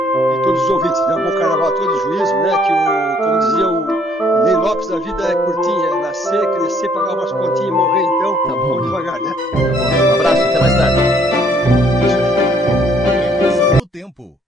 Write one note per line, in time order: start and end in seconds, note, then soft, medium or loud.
0.00 0.83 C5 medium
0.14 0.42 C3 medium
0.46 0.59 E4 soft
0.46 0.53 C6 soft
0.81 0.94 E4 soft
0.81 1.15 E5 medium
0.81 0.88 C6 soft
1.15 1.45 G3 medium
1.15 1.51 D5 medium
1.50 1.64 G4 soft
1.50 2.19 B4 medium
1.50 1.58 D6 soft
1.86 1.98 G4 soft
1.86 1.92 D6 soft
2.18 2.46 G3 medium
2.18 2.51 A5 medium
2.52 2.65 G4 soft
2.52 2.88 G5 medium
2.52 2.59 D6 soft
2.86 2.99 G4 soft
2.86 3.19 F5 medium
2.86 2.93 D6 soft
3.19 3.47 A3 medium
3.19 3.69 E5 medium
3.52 3.66 E4 soft
3.52 3.59 C6 soft
3.70 3.78 E5 medium
3.88 4.00 E4 soft
3.88 4.21 D5 medium
3.88 3.94 C6 soft
4.20 4.49 A3 medium
4.20 4.57 E5 medium
4.54 4.68 E4 soft
4.54 4.60 C6 soft
4.72 4.80 C5 soft
4.90 5.02 E4 soft
4.90 4.96 C6 soft
5.07 5.22 A4 soft
5.22 5.51 F3 soft
5.22 5.58 B4 medium
5.57 5.70 F4 soft
5.57 5.93 C5 medium
5.57 5.64 A5 soft
5.92 6.04 F4 soft
5.92 6.25 D5 medium
5.92 5.98 A5 soft
6.24 6.53 G3 soft
6.24 6.43 E5 medium
6.42 6.97 C5 medium
6.59 6.73 E4 soft
6.59 6.66 C6 soft
6.95 7.26 G3 soft
6.95 7.10 G4 soft
6.95 7.32 B4 soft
6.95 7.03 D6 soft
7.31 7.62 C3 soft
7.31 7.72 B4 medium
7.69 7.83 E4 soft
7.69 9.19 C5 medium
7.69 8.06 A5 soft
8.10 8.22 E4 soft
8.10 8.44 B5 soft
8.44 8.74 C3 soft
8.44 8.81 C6 soft
8.81 8.94 E4 soft
8.81 8.99 D6 soft
9.00 9.37 C6 soft
9.20 9.33 E4 soft
9.37 9.43 B4 soft
9.37 9.45 B5 soft
9.54 9.82 C2 soft
9.54 9.82 C3 medium
9.54 10.62 G3 soft
9.54 9.71 C5 soft
9.54 10.63 C5 soft
9.54 9.63 C6 soft
9.74 9.90 E5 medium
9.74 9.90 E6 medium
9.90 9.99 E3 soft
9.90 10.03 C4 soft
9.90 9.99 E4 soft
9.90 10.03 G4 soft
9.90 10.00 G4 soft
9.90 9.99 C5 soft
9.90 10.27 D5 medium
9.90 10.27 D6 medium
10.26 10.35 E3 soft
10.26 10.40 C4 soft
10.26 10.35 E4 soft
10.26 10.34 G4 soft
10.26 10.39 G4 soft
10.26 10.34 C5 soft
10.26 10.61 E5 medium
10.26 10.61 E6 medium
10.60 10.88 C2 medium
10.60 10.88 C3 medium
10.60 11.66 F3 soft
10.60 11.66 D5 soft
10.60 10.78 F5 medium
10.60 10.77 F6 medium
10.78 11.31 E5 medium
10.78 11.32 E6 medium
10.95 11.04 F3 soft
10.95 11.09 D4 soft
10.95 11.04 D4 soft
10.95 11.08 F4 soft
10.95 11.04 A4 soft
10.95 11.04 D5 soft
11.31 11.40 F3 soft
11.31 11.44 D4 soft
11.31 11.40 D4 soft
11.31 11.44 F4 soft
11.31 11.40 A4 soft
11.31 11.40 D5 soft
11.31 11.66 D5 soft
11.31 11.67 D6 medium
11.66 11.93 B1 medium
11.66 11.93 B2 medium
11.66 13.74 F3 soft
11.66 13.34 G4 medium
11.66 13.75 D5 medium
11.66 13.38 G5 medium
12.01 12.10 G3 soft
12.01 12.14 D4 soft
12.01 12.14 F4 soft
12.01 12.10 F4 soft
12.01 12.09 G4 soft
12.01 12.10 D5 soft
12.35 12.44 G3 soft
12.35 12.48 D4 soft
12.35 12.48 F4 soft
12.35 12.44 F4 soft
12.35 12.45 G4 soft
12.35 12.46 D5 soft
12.70 12.97 B1 soft
12.70 12.97 B2 medium
13.03 13.12 G3 soft
13.03 13.16 D4 soft
13.03 13.17 F4 soft
13.03 13.12 F4 soft
13.03 13.14 G4 soft
13.03 13.13 D5 soft
13.40 13.48 G3 soft
13.40 13.52 D4 soft
13.40 13.52 F4 soft
13.40 13.48 F4 soft
13.40 13.50 G4 soft
13.40 13.50 D5 soft
13.56 13.71 D5 medium
13.56 13.73 D6 medium
13.72 13.80 C2 medium
13.72 13.80 C3 medium
13.72 13.80 E3 soft
13.72 13.80 C5 medium
13.72 13.80 E5 medium
13.72 13.80 E6 medium